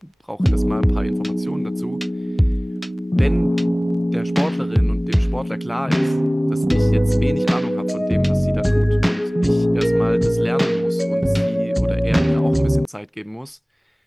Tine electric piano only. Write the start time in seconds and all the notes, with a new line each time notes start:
0.39 F#3 B3
0.48 D#4
0.53 G#4
3.12 F3
3.16 A#3
3.20 C#4
3.25 G#4
5.88 D#3 B3
5.92 C#4 G4
6.63 F#3
6.67 B3
6.71 D#4
6.76 G#4
9.35 F3
9.40 A#3
9.45 C#4 G#4
12.10 D#3 B3
12.16 C#4 G4